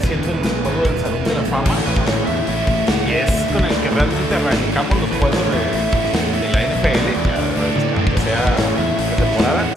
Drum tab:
CC |----------------|x---------------|----------------|----------------|
HH |x-x-x-x-x-x-x-x-|--o-o-o-o-o-o-o-|o-o-o-o-o-o-o-o-|o-o-o-o-o-o-o-o-|
SD |----o-------o---|----o-------o---|----o-------o---|----o------oo---|
T1 |----------------|----------------|----------------|----------------|
T2 |----------------|----------------|----------------|----------------|
BD |o-------o-------|o--o------o-----|o--o---o--------|o--o------o-----|

CC |----------------|x---------------|
HH |o-o-o-o-o-o-----|--o-o-o-o-o-o-o-|
SD |----o-----------|----o------oo---|
T1 |------------o---|----------------|
T2 |--------------o-|----------------|
BD |o--o---o-------o|o--o------o-----|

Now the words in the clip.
siendo el juego del Salón de El la Salón Fama, De la fama, exactamente. que es con el que realmente arrancamos los juegos de, de la NFL, ya este, aunque sea pretemporada,